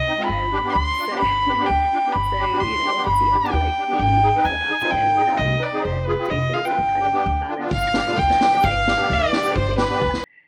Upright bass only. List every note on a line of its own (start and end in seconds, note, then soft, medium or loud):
0.29 0.57 G1 medium
0.75 0.89 D2 medium
1.22 1.50 G1 medium
1.70 1.83 D2 medium
2.16 2.43 G1 medium
2.61 2.75 D2 medium
3.07 3.35 G1 medium
3.53 3.67 D#2 medium
3.99 4.27 G#1 medium
4.45 4.59 D#2 medium
4.92 5.20 G#1 medium
5.39 5.53 C2 loud
5.85 6.13 F1 medium
6.31 6.45 F1 medium
6.79 7.06 G1 medium
7.26 7.39 D2 medium
7.72 7.99 G1 medium
8.18 8.32 D2 medium
8.63 8.91 G1 medium
9.10 9.24 D2 medium
9.55 9.83 G1 medium
10.02 10.16 D2 medium